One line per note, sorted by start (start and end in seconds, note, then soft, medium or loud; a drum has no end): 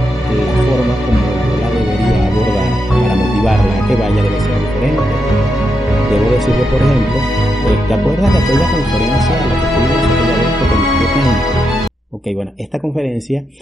0.00 3.53 B1 medium
0.00 0.12 B2 soft
0.00 3.47 B2 medium
0.00 1.11 D3 medium
0.00 3.47 F#3 medium
0.00 3.47 B3 medium
0.00 3.47 D4 medium
0.00 3.46 F#4 medium
0.00 1.10 D5 medium
0.00 1.09 D6 soft
0.24 0.32 B1 soft
0.24 0.42 B2 medium
0.24 0.32 D3 soft
0.52 0.60 B1 medium
0.52 0.71 B2 medium
0.52 0.82 F#3 medium
0.52 taiko medium
0.83 0.91 B1 soft
0.83 0.91 F#3 soft
0.83 1.01 B3 soft
1.12 1.21 B1 medium
1.12 1.30 B2 medium
1.12 1.71 D3 medium
1.12 1.41 F#3 medium
1.12 1.71 D5 medium
1.12 taiko medium
1.42 1.51 B1 soft
1.42 1.61 B2 medium
1.42 1.50 F#3 soft
1.71 1.81 B1 soft
1.71 1.90 B2 soft
1.71 1.81 D3 soft
1.71 2.32 F#3 medium
1.71 2.31 F#5 medium
2.01 2.11 B1 medium
2.01 2.19 B2 medium
2.01 2.30 F#3 medium
2.31 2.40 B1 soft
2.31 2.49 B2 soft
2.31 2.40 F#3 soft
2.31 2.91 B3 medium
2.31 2.90 B5 medium
2.61 2.70 B1 soft
2.61 2.79 B2 medium
2.61 2.71 D3 soft
2.90 2.99 B1 medium
2.90 3.08 B2 medium
2.90 3.19 F#3 medium
2.90 3.50 A3 medium
2.90 4.65 B4 soft
2.90 3.49 A5 medium
2.90 4.65 C#6 soft
2.90 taiko medium
3.20 3.28 B1 soft
3.20 3.29 F#3 soft
3.20 3.38 B3 medium
3.49 3.58 G#1 medium
3.49 8.28 G#1 medium
3.49 3.68 G#2 medium
3.49 8.08 B2 medium
3.49 8.08 G#3 medium
3.49 3.78 G#3 medium
3.49 4.10 G#3 medium
3.49 8.22 B3 medium
3.49 8.22 D#4 medium
3.49 8.22 B4 medium
3.49 4.09 G#5 medium
3.49 taiko medium
3.79 3.87 G#1 soft
3.79 3.98 G#2 medium
3.79 3.88 G#3 soft
3.79 5.54 D#6 soft
4.09 4.17 G#1 soft
4.09 4.28 G#2 soft
4.09 4.54 D#3 medium
4.09 4.18 D#3 soft
4.09 4.53 D#5 medium
4.39 4.47 G#1 medium
4.39 4.58 G#2 medium
4.39 4.68 G#3 soft
4.54 4.69 D3 soft
4.54 4.70 D5 medium
4.68 4.77 G#1 soft
4.68 4.87 G#2 medium
4.68 5.87 C#3 medium
4.68 4.78 G#3 soft
4.68 5.87 C#5 medium
4.98 5.07 G#1 soft
4.98 5.17 G#2 medium
4.98 5.07 D#3 soft
4.98 6.73 C#5 soft
4.98 6.73 C#6 medium
5.28 5.37 G#1 medium
5.28 5.47 G#2 medium
5.28 5.56 G#3 medium
5.28 taiko medium
5.58 5.67 G#1 soft
5.58 5.66 G#3 soft
5.58 5.77 G#3 medium
5.88 5.97 G#1 medium
5.88 6.06 G#2 medium
5.88 6.46 C#3 medium
5.88 6.16 G#3 medium
5.88 6.46 C#5 medium
5.88 taiko medium
6.18 6.27 G#1 soft
6.18 6.36 G#2 medium
6.18 6.26 G#3 soft
6.47 6.57 G#1 soft
6.47 6.66 G#2 medium
6.47 6.55 D#3 soft
6.47 7.06 D#3 medium
6.47 7.07 D#5 medium
6.77 6.86 G#1 medium
6.77 6.96 G#2 medium
6.77 7.05 G#3 medium
7.07 7.16 G#1 soft
7.07 7.25 G#2 medium
7.07 7.16 G#3 soft
7.07 7.67 B3 medium
7.07 7.65 B5 medium
7.37 7.46 G#1 soft
7.37 7.54 G#2 medium
7.37 7.45 D#3 medium
7.66 7.75 G#1 medium
7.66 7.84 G#2 medium
7.66 7.94 G#3 medium
7.66 taiko medium
7.96 8.04 G#1 medium
7.96 8.14 G#3 medium
7.96 8.04 G#3 medium
8.25 8.34 E1 medium
8.25 11.88 E1 medium
8.25 8.44 E2 medium
8.25 11.88 B2 medium
8.25 8.53 G#3 medium
8.25 11.88 G#3 medium
8.25 8.82 B3 medium
8.25 11.88 E4 medium
8.25 11.88 G#4 medium
8.25 11.88 B4 medium
8.25 8.82 B5 medium
8.25 taiko medium
8.56 8.64 E1 medium
8.56 8.73 E2 medium
8.56 8.64 G#3 medium
8.56 10.30 G#6 soft
8.85 8.94 E1 medium
8.85 9.03 E2 medium
8.85 8.94 E3 soft
8.85 9.29 G#3 medium
8.85 9.30 G#5 medium
9.15 9.23 E1 medium
9.15 9.33 E2 medium
9.15 9.43 G#3 medium
9.31 9.45 F#3 medium
9.31 9.45 F#5 medium
9.44 9.53 E1 medium
9.44 9.63 E2 soft
9.44 10.64 E3 medium
9.44 9.53 G#3 medium
9.44 10.63 E5 medium
9.74 9.82 E1 soft
9.74 9.93 E2 medium
9.74 9.83 E3 medium
10.04 10.12 E1 medium
10.04 10.23 E2 medium
10.04 10.32 G#3 medium
10.04 taiko medium
10.34 10.42 E1 medium
10.34 10.52 E3 medium
10.34 10.42 G#3 soft
10.63 10.72 E1 medium
10.63 10.82 E2 medium
10.63 10.91 G#3 medium
10.63 11.22 C#4 medium
10.63 11.22 C#6 loud
10.63 taiko medium
10.94 11.02 E1 medium
10.94 11.11 E2 medium
10.94 11.02 G#3 medium
11.23 11.31 E1 medium
11.23 11.41 E2 medium
11.23 11.31 E3 medium
11.23 11.68 B3 medium
11.23 11.68 B5 medium
11.54 11.62 E1 medium
11.54 11.71 E2 medium
11.54 11.81 G#3 medium
11.67 11.82 A3 medium
11.67 11.82 A5 medium
11.81 11.88 E1 soft
11.81 11.88 E2 medium
11.81 11.88 G#3 medium
11.81 11.88 G#5 medium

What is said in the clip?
la forma como yo la debería abordar para motivarla a que vaya debe ser diferente. Debo decirle, por ejemplo, eh, ¿te acuerdas de aquella conferencia a la que fuimos aquella vez que te gustó tanto? Ok, bueno, esta conferencia